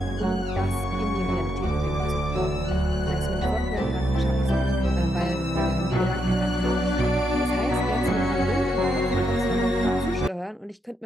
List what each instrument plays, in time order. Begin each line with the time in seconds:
Already playing: sub bass F#1, double bass section F#2, analog synth pad F#3 A#3 F#4 F#5, cello section G#3, violin section G#6
0.19 trombone section F#2 F#3, analog synth bass F#3, cello section F#3, french horn section A#3 F#4, viola section A#3 F#4, violin section F#4 F#5 F#6
0.55 analog synth bass F#2, double bass section F#2, cello section C#3, viola section A#3 F#4, violin section F#4 F#5 C#6
0.92 analog synth bass F#3, viola section A#3 F#4, violin section F#4 F#5
1.27 trombone section F#2 F#3, analog synth bass F#2, french horn section A#3 F#4, viola section A#3 F#4, violin section F#4 F#5
1.62 sub bass D1, analog synth bass D2, double bass section D2, cello section D3, analog synth pad A3 D5, viola section A3 F#4, violin section F#4 F#5 D6
1.99 analog synth bass D2, viola section A3 F#4, violin section F#4 F#5
2.34 trombone section A2 F#3, analog synth bass D3, cello section E3, french horn section A3 F#4, viola section A3 F#4, violin section F#4 F#5 E6
2.70 analog synth bass D2, double bass section D2, cello section F#3, viola section A3 F#4, violin section F#4 F#5 F#6
3.06 analog synth bass D3, viola section A3 F#4, violin section F#4 F#5
3.41 analog synth bass D2, trombone section A2 F#3, french horn section A3 F#4, viola section A3, cello section B3, violin section F#4 F#5 B6
3.45 viola section F#4
3.77 analog synth bass C2, double bass section C2, sub bass C2, analog synth pad G3 C4 E4 C5, cello section A3, viola section C4 E4, violin section G4 C5 A6
4.14 analog synth bass C2, viola section C4 E4, violin section G4 C5
4.48 trombone section G2 G3, analog synth bass C3, cello section G3, french horn section C4 E4, viola section C4 E4, violin section G4 C5 G6
4.84 analog synth bass C2, double bass section C2, cello section E3, viola section C4 E4, violin section G4 C5 E6
5.20 analog synth bass C3, viola section C4 E4, violin section G4 C5
5.55 analog synth bass C2, trombone section G2 G3, french horn section C4 E4, viola section C4 E4, violin section G4 C5
5.91 double bass section B1, sub bass B1, analog synth bass B2, cello section F#3, analog synth pad F#3 B3 D4 D5, viola section F#3 D4, violin section F#4 D5 F#6
6.27 analog synth bass B2
6.63 double bass section B1, trombone section B2 F#3, viola section D3, analog synth bass B3, french horn section B3 D4
6.98 double bass section B1, analog synth bass B2, viola section F#3, cello section D4, violin section D7
7.35 double bass section B1, viola section D3, analog synth bass B3
7.70 analog synth bass B2, trombone section B2 F#3, cello section B3, french horn section B3 D4, violin section B6
8.05 sub bass F#1, analog synth bass F#2, double bass section F#2, analog synth pad C#3 F#4 A#4, viola section F#3 F#4, cello section C#4, violin section C#5 C#7
8.42 analog synth bass F#2
8.77 trombone section F#2 F#3, double bass section F#2, viola section C#3, analog synth bass F#3, cello section C4, french horn section C#4 F#4, violin section C7
9.12 analog synth bass F#2, double bass section F#2, viola section F#3, cello section A#3, violin section A#6
9.50 double bass section F#2, viola section C#3, analog synth bass F#3
9.83 trombone section F#2 F#3, analog synth bass F#2, french horn section C#4 F#4
10.19 sub bass D1, analog synth bass D2, double bass section D2, cello section D3, analog synth pad A3 D5, viola section A3, violin section F#4 D5 D6